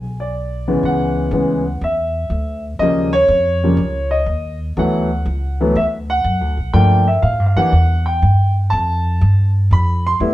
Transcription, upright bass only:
0.00 0.79 B1 medium
0.83 1.30 C#2 medium
1.31 1.79 D2 medium
1.81 2.29 E2 medium
2.30 2.78 D2 medium
2.79 3.27 D#2 medium
3.28 3.76 F2 medium
3.77 4.25 C#2 medium
4.26 4.75 D#2 medium
4.77 5.25 D2 medium
5.25 5.74 C#2 medium
5.75 6.23 D2 medium
6.24 6.41 F#2 medium
6.41 6.57 D2 medium
6.57 6.73 B1 medium
6.74 7.22 G2 medium
7.23 7.39 A2 medium
7.39 7.56 G2 medium
7.56 7.71 F2 medium
7.72 8.20 E2 medium
8.22 8.70 G2 medium
8.73 9.20 F2 medium
9.21 9.69 G2 medium
9.71 10.19 F2 medium
10.20 10.34 E2 medium

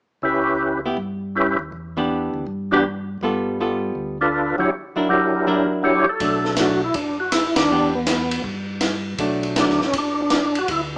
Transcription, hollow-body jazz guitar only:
0.86 0.97 B3 soft
0.86 0.97 E4 soft
0.86 0.97 G4 soft
1.97 2.44 E3 medium
1.97 2.45 B3 medium
1.97 2.45 D4 medium
1.97 2.45 G4 medium
2.72 2.83 E3 medium
2.72 2.84 B3 medium
2.72 2.83 D4 medium
2.72 2.84 G4 medium
3.23 3.58 G3 soft
3.23 3.59 B3 medium
3.23 3.59 F4 medium
3.23 3.59 A4 medium
3.60 4.17 G3 soft
3.60 4.17 B3 soft
3.60 4.17 F4 soft
3.60 4.17 A4 soft
4.96 5.07 F#3 soft
4.96 5.08 D4 soft
4.96 5.08 E4 medium
4.96 5.08 A#4 medium
5.47 6.03 F#3 soft
5.47 6.03 D4 medium
5.47 6.04 E4 medium
5.47 6.04 A#4 medium
6.21 6.57 F#3 soft
6.21 6.57 A3 soft
6.21 6.57 D4 soft
6.59 6.80 F#3 soft
6.59 6.81 A3 medium
6.59 6.81 D4 medium
7.71 7.93 E3 soft
7.71 7.93 B3 soft
7.71 7.93 D4 soft
7.71 7.93 G4 medium
9.19 9.55 F#3 soft
9.19 9.56 A3 medium
9.19 9.56 D4 medium
9.57 9.79 F#3 medium
9.57 9.79 A3 soft
9.57 9.79 D4 medium

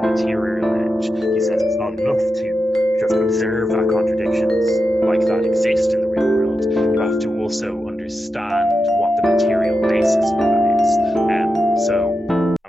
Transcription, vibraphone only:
1.22 1.42 A4 medium
1.42 1.51 C5 medium
1.53 1.58 C#5 medium
1.60 1.77 D5 loud
1.98 2.74 C5 medium
2.75 3.13 C5 medium
3.14 3.91 A4 medium
3.91 4.50 C5 medium
4.50 4.66 A#4 medium
4.68 5.27 C5 loud
5.27 5.34 A#4 medium
5.44 6.21 C5 medium
6.21 6.37 G4 medium
6.59 6.97 A4 medium
6.97 7.14 F4 medium
8.50 8.70 F5 medium
8.71 8.87 D5 medium
8.88 9.26 F5 medium
9.26 9.44 D5 medium
9.47 9.64 E5 medium
9.64 10.03 C5 medium
10.02 10.20 E5 loud
10.23 10.40 G5 loud
10.41 10.78 F5 medium
10.79 10.99 F5 loud
11.00 11.07 E5 medium
11.17 11.55 G5 loud
11.55 11.64 F5 medium
11.76 12.10 D5 medium

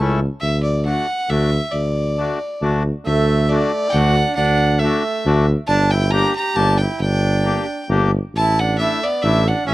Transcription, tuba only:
0.00 0.27 C#2 medium
0.42 0.99 D2 medium
1.30 1.58 D2 loud
1.73 2.30 D2 medium
2.61 2.91 D2 medium
3.06 3.63 D2 medium
3.94 4.22 D2 loud
4.37 4.94 D2 medium
5.26 5.54 D2 loud
5.68 6.25 G1 medium
6.56 6.85 G1 medium
6.99 7.58 G1 medium
7.89 8.18 G1 medium
8.34 8.92 A1 medium
9.23 9.51 A1 medium
9.67 9.74 A1 medium

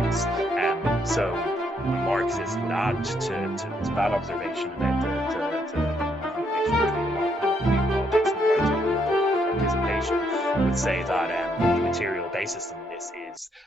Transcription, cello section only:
0.00 0.28 A#2 medium
0.86 1.24 A#2 medium
1.83 2.22 C3 medium
2.33 2.38 G2 medium
2.47 2.58 A2 medium
2.58 2.83 A#2 medium
2.84 2.89 C3 medium
2.97 3.08 A#2 soft
3.08 3.33 C3 medium
3.33 3.58 G2 soft
3.58 3.83 A2 soft
3.83 4.21 F2 medium
4.79 5.17 C2 medium
5.75 6.13 D#2 medium
6.70 7.08 D2 medium
7.65 8.03 C2 loud
8.61 8.99 D2 medium
9.59 9.97 C2 medium
10.58 10.98 C2 medium
11.61 11.88 F2 medium

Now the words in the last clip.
is. Um, so a Marxist would add to, to, to that observation about the, the, the you know contradiction between mo- money and politics and the right to equal political participation would say that um, the material basis of this is